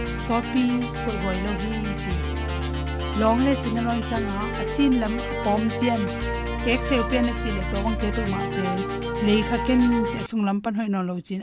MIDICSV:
0, 0, Header, 1, 6, 480
1, 0, Start_track
1, 0, Key_signature, -2, "minor"
1, 0, Tempo, 512821
1, 53, Time_signature, 4, 2, 24, 8
1, 9605, End_track
2, 0, Start_track
2, 0, Title_t, "Analog polysynth"
2, 0, Program_c, 0, 90
2, 3892, Note_on_c, 0, 67, 87
2, 4133, Note_on_c, 0, 69, 91
2, 4140, Note_off_c, 0, 67, 0
2, 4579, Note_off_c, 0, 69, 0
2, 4613, Note_on_c, 0, 70, 102
2, 5323, Note_off_c, 0, 70, 0
2, 5334, Note_on_c, 0, 70, 92
2, 5804, Note_off_c, 0, 70, 0
2, 5815, Note_on_c, 0, 70, 107
2, 6294, Note_on_c, 0, 74, 99
2, 6309, Note_off_c, 0, 70, 0
2, 7216, Note_off_c, 0, 74, 0
2, 7733, Note_on_c, 0, 67, 102
2, 7962, Note_off_c, 0, 67, 0
2, 7973, Note_on_c, 0, 67, 102
2, 8453, Note_on_c, 0, 70, 118
2, 8467, Note_off_c, 0, 67, 0
2, 9163, Note_off_c, 0, 70, 0
2, 9174, Note_on_c, 0, 70, 107
2, 9605, Note_off_c, 0, 70, 0
2, 9605, End_track
3, 0, Start_track
3, 0, Title_t, "Analog synth pad"
3, 0, Program_c, 1, 89
3, 0, Note_on_c, 1, 50, 78
3, 0, Note_on_c, 1, 58, 70
3, 0, Note_on_c, 1, 70, 85
3, 52, Note_on_c, 1, 67, 68
3, 1935, Note_off_c, 1, 70, 0
3, 1936, Note_off_c, 1, 58, 0
3, 1953, Note_off_c, 1, 67, 0
3, 1974, Note_on_c, 1, 60, 67
3, 1974, Note_on_c, 1, 65, 70
3, 1974, Note_on_c, 1, 69, 84
3, 3874, Note_off_c, 1, 60, 0
3, 3874, Note_off_c, 1, 65, 0
3, 3874, Note_off_c, 1, 69, 0
3, 3892, Note_on_c, 1, 58, 70
3, 3892, Note_on_c, 1, 67, 69
3, 3892, Note_on_c, 1, 74, 86
3, 5775, Note_off_c, 1, 50, 0
3, 5793, Note_off_c, 1, 67, 0
3, 5812, Note_on_c, 1, 50, 74
3, 5813, Note_on_c, 1, 65, 70
3, 7695, Note_off_c, 1, 58, 0
3, 7695, Note_off_c, 1, 74, 0
3, 7714, Note_off_c, 1, 65, 0
3, 7734, Note_on_c, 1, 58, 73
3, 7734, Note_on_c, 1, 67, 72
3, 7734, Note_on_c, 1, 70, 86
3, 9605, Note_off_c, 1, 50, 0
3, 9605, Note_off_c, 1, 58, 0
3, 9605, Note_off_c, 1, 67, 0
3, 9605, Note_off_c, 1, 70, 0
3, 9605, End_track
4, 0, Start_track
4, 0, Title_t, "Overdriven electric guitar"
4, 0, Program_c, 2, 29
4, 53, Note_on_c, 2, 55, 77
4, 143, Note_off_c, 2, 55, 0
4, 173, Note_on_c, 2, 55, 93
4, 233, Note_off_c, 2, 55, 0
4, 293, Note_on_c, 2, 62, 65
4, 353, Note_off_c, 2, 62, 0
4, 413, Note_on_c, 2, 58, 87
4, 473, Note_off_c, 2, 58, 0
4, 533, Note_on_c, 2, 55, 88
4, 569, Note_off_c, 2, 55, 0
4, 653, Note_on_c, 2, 55, 90
4, 689, Note_off_c, 2, 55, 0
4, 773, Note_on_c, 2, 67, 92
4, 809, Note_off_c, 2, 67, 0
4, 894, Note_on_c, 2, 55, 68
4, 984, Note_off_c, 2, 55, 0
4, 1013, Note_on_c, 2, 55, 73
4, 1103, Note_off_c, 2, 55, 0
4, 1133, Note_on_c, 2, 62, 67
4, 1223, Note_off_c, 2, 62, 0
4, 1253, Note_on_c, 2, 55, 89
4, 1313, Note_off_c, 2, 55, 0
4, 1374, Note_on_c, 2, 58, 89
4, 1434, Note_off_c, 2, 58, 0
4, 1493, Note_on_c, 2, 55, 85
4, 1529, Note_off_c, 2, 55, 0
4, 1614, Note_on_c, 2, 62, 66
4, 1650, Note_off_c, 2, 62, 0
4, 1734, Note_on_c, 2, 55, 68
4, 1794, Note_off_c, 2, 55, 0
4, 1854, Note_on_c, 2, 55, 68
4, 1944, Note_off_c, 2, 55, 0
4, 1973, Note_on_c, 2, 50, 73
4, 2063, Note_off_c, 2, 50, 0
4, 2094, Note_on_c, 2, 50, 92
4, 2154, Note_off_c, 2, 50, 0
4, 2214, Note_on_c, 2, 57, 69
4, 2274, Note_off_c, 2, 57, 0
4, 2334, Note_on_c, 2, 53, 85
4, 2394, Note_off_c, 2, 53, 0
4, 2454, Note_on_c, 2, 50, 89
4, 2490, Note_off_c, 2, 50, 0
4, 2573, Note_on_c, 2, 50, 90
4, 2609, Note_off_c, 2, 50, 0
4, 2694, Note_on_c, 2, 62, 94
4, 2730, Note_off_c, 2, 62, 0
4, 2813, Note_on_c, 2, 50, 65
4, 2903, Note_off_c, 2, 50, 0
4, 2934, Note_on_c, 2, 50, 75
4, 3023, Note_off_c, 2, 50, 0
4, 3054, Note_on_c, 2, 57, 68
4, 3144, Note_off_c, 2, 57, 0
4, 3174, Note_on_c, 2, 50, 88
4, 3234, Note_off_c, 2, 50, 0
4, 3294, Note_on_c, 2, 53, 87
4, 3354, Note_off_c, 2, 53, 0
4, 3413, Note_on_c, 2, 50, 85
4, 3449, Note_off_c, 2, 50, 0
4, 3533, Note_on_c, 2, 57, 69
4, 3569, Note_off_c, 2, 57, 0
4, 3653, Note_on_c, 2, 50, 69
4, 3713, Note_off_c, 2, 50, 0
4, 3773, Note_on_c, 2, 50, 69
4, 3863, Note_off_c, 2, 50, 0
4, 3892, Note_on_c, 2, 55, 79
4, 3983, Note_off_c, 2, 55, 0
4, 4013, Note_on_c, 2, 55, 94
4, 4073, Note_off_c, 2, 55, 0
4, 4134, Note_on_c, 2, 62, 66
4, 4193, Note_off_c, 2, 62, 0
4, 4254, Note_on_c, 2, 58, 86
4, 4313, Note_off_c, 2, 58, 0
4, 4374, Note_on_c, 2, 55, 92
4, 4410, Note_off_c, 2, 55, 0
4, 4494, Note_on_c, 2, 55, 94
4, 4529, Note_off_c, 2, 55, 0
4, 4614, Note_on_c, 2, 67, 94
4, 4650, Note_off_c, 2, 67, 0
4, 4734, Note_on_c, 2, 55, 66
4, 4823, Note_off_c, 2, 55, 0
4, 4854, Note_on_c, 2, 55, 76
4, 4944, Note_off_c, 2, 55, 0
4, 4974, Note_on_c, 2, 62, 70
4, 5064, Note_off_c, 2, 62, 0
4, 5094, Note_on_c, 2, 55, 90
4, 5154, Note_off_c, 2, 55, 0
4, 5214, Note_on_c, 2, 58, 89
4, 5274, Note_off_c, 2, 58, 0
4, 5334, Note_on_c, 2, 55, 92
4, 5369, Note_off_c, 2, 55, 0
4, 5455, Note_on_c, 2, 62, 69
4, 5490, Note_off_c, 2, 62, 0
4, 5575, Note_on_c, 2, 55, 70
4, 5634, Note_off_c, 2, 55, 0
4, 5695, Note_on_c, 2, 55, 67
4, 5784, Note_off_c, 2, 55, 0
4, 5815, Note_on_c, 2, 58, 76
4, 5904, Note_off_c, 2, 58, 0
4, 5935, Note_on_c, 2, 58, 93
4, 5994, Note_off_c, 2, 58, 0
4, 6054, Note_on_c, 2, 65, 68
4, 6114, Note_off_c, 2, 65, 0
4, 6174, Note_on_c, 2, 62, 86
4, 6234, Note_off_c, 2, 62, 0
4, 6294, Note_on_c, 2, 58, 90
4, 6330, Note_off_c, 2, 58, 0
4, 6414, Note_on_c, 2, 58, 94
4, 6449, Note_off_c, 2, 58, 0
4, 6535, Note_on_c, 2, 70, 97
4, 6570, Note_off_c, 2, 70, 0
4, 6654, Note_on_c, 2, 58, 67
4, 6744, Note_off_c, 2, 58, 0
4, 6774, Note_on_c, 2, 58, 75
4, 6864, Note_off_c, 2, 58, 0
4, 6894, Note_on_c, 2, 65, 68
4, 6984, Note_off_c, 2, 65, 0
4, 7014, Note_on_c, 2, 58, 90
4, 7074, Note_off_c, 2, 58, 0
4, 7134, Note_on_c, 2, 62, 90
4, 7194, Note_off_c, 2, 62, 0
4, 7254, Note_on_c, 2, 58, 88
4, 7290, Note_off_c, 2, 58, 0
4, 7374, Note_on_c, 2, 65, 72
4, 7410, Note_off_c, 2, 65, 0
4, 7494, Note_on_c, 2, 58, 72
4, 7553, Note_off_c, 2, 58, 0
4, 7614, Note_on_c, 2, 58, 70
4, 7704, Note_off_c, 2, 58, 0
4, 7734, Note_on_c, 2, 55, 76
4, 7824, Note_off_c, 2, 55, 0
4, 7854, Note_on_c, 2, 55, 91
4, 7913, Note_off_c, 2, 55, 0
4, 7974, Note_on_c, 2, 62, 70
4, 8034, Note_off_c, 2, 62, 0
4, 8094, Note_on_c, 2, 58, 90
4, 8154, Note_off_c, 2, 58, 0
4, 8214, Note_on_c, 2, 55, 94
4, 8250, Note_off_c, 2, 55, 0
4, 8333, Note_on_c, 2, 55, 93
4, 8369, Note_off_c, 2, 55, 0
4, 8454, Note_on_c, 2, 67, 95
4, 8489, Note_off_c, 2, 67, 0
4, 8573, Note_on_c, 2, 55, 70
4, 8663, Note_off_c, 2, 55, 0
4, 8693, Note_on_c, 2, 55, 77
4, 8783, Note_off_c, 2, 55, 0
4, 8814, Note_on_c, 2, 62, 70
4, 8904, Note_off_c, 2, 62, 0
4, 8934, Note_on_c, 2, 55, 87
4, 8994, Note_off_c, 2, 55, 0
4, 9054, Note_on_c, 2, 58, 90
4, 9114, Note_off_c, 2, 58, 0
4, 9175, Note_on_c, 2, 55, 89
4, 9210, Note_off_c, 2, 55, 0
4, 9295, Note_on_c, 2, 62, 70
4, 9330, Note_off_c, 2, 62, 0
4, 9415, Note_on_c, 2, 55, 75
4, 9474, Note_off_c, 2, 55, 0
4, 9534, Note_on_c, 2, 55, 71
4, 9605, Note_off_c, 2, 55, 0
4, 9605, End_track
5, 0, Start_track
5, 0, Title_t, "Analog synth bass"
5, 0, Program_c, 3, 38
5, 53, Note_on_c, 3, 34, 86
5, 1949, Note_off_c, 3, 34, 0
5, 1974, Note_on_c, 3, 38, 84
5, 3870, Note_off_c, 3, 38, 0
5, 3893, Note_on_c, 3, 31, 83
5, 5789, Note_off_c, 3, 31, 0
5, 5813, Note_on_c, 3, 34, 84
5, 7709, Note_off_c, 3, 34, 0
5, 7734, Note_on_c, 3, 34, 87
5, 9605, Note_off_c, 3, 34, 0
5, 9605, End_track
6, 0, Start_track
6, 0, Title_t, "Drums"
6, 54, Note_on_c, 9, 42, 86
6, 148, Note_off_c, 9, 42, 0
6, 171, Note_on_c, 9, 42, 45
6, 265, Note_off_c, 9, 42, 0
6, 302, Note_on_c, 9, 42, 65
6, 395, Note_off_c, 9, 42, 0
6, 413, Note_on_c, 9, 42, 52
6, 506, Note_off_c, 9, 42, 0
6, 531, Note_on_c, 9, 42, 93
6, 624, Note_off_c, 9, 42, 0
6, 655, Note_on_c, 9, 42, 50
6, 749, Note_off_c, 9, 42, 0
6, 771, Note_on_c, 9, 42, 66
6, 865, Note_off_c, 9, 42, 0
6, 898, Note_on_c, 9, 42, 51
6, 991, Note_off_c, 9, 42, 0
6, 1016, Note_on_c, 9, 42, 94
6, 1109, Note_off_c, 9, 42, 0
6, 1133, Note_on_c, 9, 42, 49
6, 1227, Note_off_c, 9, 42, 0
6, 1249, Note_on_c, 9, 42, 68
6, 1342, Note_off_c, 9, 42, 0
6, 1368, Note_on_c, 9, 42, 55
6, 1462, Note_off_c, 9, 42, 0
6, 1489, Note_on_c, 9, 42, 87
6, 1582, Note_off_c, 9, 42, 0
6, 1617, Note_on_c, 9, 42, 53
6, 1710, Note_off_c, 9, 42, 0
6, 1730, Note_on_c, 9, 42, 49
6, 1824, Note_off_c, 9, 42, 0
6, 1853, Note_on_c, 9, 42, 47
6, 1947, Note_off_c, 9, 42, 0
6, 1970, Note_on_c, 9, 42, 80
6, 2064, Note_off_c, 9, 42, 0
6, 2097, Note_on_c, 9, 42, 49
6, 2191, Note_off_c, 9, 42, 0
6, 2208, Note_on_c, 9, 42, 66
6, 2302, Note_off_c, 9, 42, 0
6, 2333, Note_on_c, 9, 42, 51
6, 2427, Note_off_c, 9, 42, 0
6, 2454, Note_on_c, 9, 42, 83
6, 2548, Note_off_c, 9, 42, 0
6, 2573, Note_on_c, 9, 42, 43
6, 2667, Note_off_c, 9, 42, 0
6, 2694, Note_on_c, 9, 42, 65
6, 2787, Note_off_c, 9, 42, 0
6, 2813, Note_on_c, 9, 42, 49
6, 2906, Note_off_c, 9, 42, 0
6, 2937, Note_on_c, 9, 42, 80
6, 3030, Note_off_c, 9, 42, 0
6, 3054, Note_on_c, 9, 42, 45
6, 3147, Note_off_c, 9, 42, 0
6, 3176, Note_on_c, 9, 42, 73
6, 3270, Note_off_c, 9, 42, 0
6, 3298, Note_on_c, 9, 42, 50
6, 3391, Note_off_c, 9, 42, 0
6, 3416, Note_on_c, 9, 42, 81
6, 3510, Note_off_c, 9, 42, 0
6, 3528, Note_on_c, 9, 42, 51
6, 3621, Note_off_c, 9, 42, 0
6, 3655, Note_on_c, 9, 42, 51
6, 3749, Note_off_c, 9, 42, 0
6, 3771, Note_on_c, 9, 42, 42
6, 3865, Note_off_c, 9, 42, 0
6, 3886, Note_on_c, 9, 42, 82
6, 3980, Note_off_c, 9, 42, 0
6, 4007, Note_on_c, 9, 42, 49
6, 4100, Note_off_c, 9, 42, 0
6, 4137, Note_on_c, 9, 42, 62
6, 4231, Note_off_c, 9, 42, 0
6, 4255, Note_on_c, 9, 42, 46
6, 4349, Note_off_c, 9, 42, 0
6, 4372, Note_on_c, 9, 42, 88
6, 4466, Note_off_c, 9, 42, 0
6, 4491, Note_on_c, 9, 42, 47
6, 4585, Note_off_c, 9, 42, 0
6, 4609, Note_on_c, 9, 42, 65
6, 4702, Note_off_c, 9, 42, 0
6, 4729, Note_on_c, 9, 42, 54
6, 4822, Note_off_c, 9, 42, 0
6, 4849, Note_on_c, 9, 42, 87
6, 4942, Note_off_c, 9, 42, 0
6, 4962, Note_on_c, 9, 42, 49
6, 5056, Note_off_c, 9, 42, 0
6, 5091, Note_on_c, 9, 42, 60
6, 5184, Note_off_c, 9, 42, 0
6, 5213, Note_on_c, 9, 42, 47
6, 5307, Note_off_c, 9, 42, 0
6, 5331, Note_on_c, 9, 42, 81
6, 5425, Note_off_c, 9, 42, 0
6, 5453, Note_on_c, 9, 42, 46
6, 5547, Note_off_c, 9, 42, 0
6, 5570, Note_on_c, 9, 42, 45
6, 5664, Note_off_c, 9, 42, 0
6, 5695, Note_on_c, 9, 42, 43
6, 5788, Note_off_c, 9, 42, 0
6, 5817, Note_on_c, 9, 42, 82
6, 5910, Note_off_c, 9, 42, 0
6, 5934, Note_on_c, 9, 42, 45
6, 6028, Note_off_c, 9, 42, 0
6, 6051, Note_on_c, 9, 42, 67
6, 6144, Note_off_c, 9, 42, 0
6, 6168, Note_on_c, 9, 42, 46
6, 6261, Note_off_c, 9, 42, 0
6, 6283, Note_on_c, 9, 42, 84
6, 6376, Note_off_c, 9, 42, 0
6, 6419, Note_on_c, 9, 42, 47
6, 6513, Note_off_c, 9, 42, 0
6, 6531, Note_on_c, 9, 42, 63
6, 6625, Note_off_c, 9, 42, 0
6, 6652, Note_on_c, 9, 42, 54
6, 6746, Note_off_c, 9, 42, 0
6, 6767, Note_on_c, 9, 42, 93
6, 6860, Note_off_c, 9, 42, 0
6, 6899, Note_on_c, 9, 42, 46
6, 6992, Note_off_c, 9, 42, 0
6, 7008, Note_on_c, 9, 42, 64
6, 7102, Note_off_c, 9, 42, 0
6, 7134, Note_on_c, 9, 42, 47
6, 7227, Note_off_c, 9, 42, 0
6, 7256, Note_on_c, 9, 42, 83
6, 7350, Note_off_c, 9, 42, 0
6, 7377, Note_on_c, 9, 42, 49
6, 7471, Note_off_c, 9, 42, 0
6, 7496, Note_on_c, 9, 42, 54
6, 7590, Note_off_c, 9, 42, 0
6, 7616, Note_on_c, 9, 42, 44
6, 7710, Note_off_c, 9, 42, 0
6, 7740, Note_on_c, 9, 42, 81
6, 7834, Note_off_c, 9, 42, 0
6, 7853, Note_on_c, 9, 42, 47
6, 7947, Note_off_c, 9, 42, 0
6, 7978, Note_on_c, 9, 42, 68
6, 8072, Note_off_c, 9, 42, 0
6, 8097, Note_on_c, 9, 42, 50
6, 8190, Note_off_c, 9, 42, 0
6, 8209, Note_on_c, 9, 42, 92
6, 8303, Note_off_c, 9, 42, 0
6, 8337, Note_on_c, 9, 42, 49
6, 8431, Note_off_c, 9, 42, 0
6, 8448, Note_on_c, 9, 42, 66
6, 8541, Note_off_c, 9, 42, 0
6, 8582, Note_on_c, 9, 42, 48
6, 8675, Note_off_c, 9, 42, 0
6, 8697, Note_on_c, 9, 42, 92
6, 8791, Note_off_c, 9, 42, 0
6, 8809, Note_on_c, 9, 42, 52
6, 8903, Note_off_c, 9, 42, 0
6, 8928, Note_on_c, 9, 42, 64
6, 9021, Note_off_c, 9, 42, 0
6, 9054, Note_on_c, 9, 42, 53
6, 9148, Note_off_c, 9, 42, 0
6, 9180, Note_on_c, 9, 42, 94
6, 9273, Note_off_c, 9, 42, 0
6, 9293, Note_on_c, 9, 42, 51
6, 9386, Note_off_c, 9, 42, 0
6, 9414, Note_on_c, 9, 42, 47
6, 9507, Note_off_c, 9, 42, 0
6, 9535, Note_on_c, 9, 42, 45
6, 9605, Note_off_c, 9, 42, 0
6, 9605, End_track
0, 0, End_of_file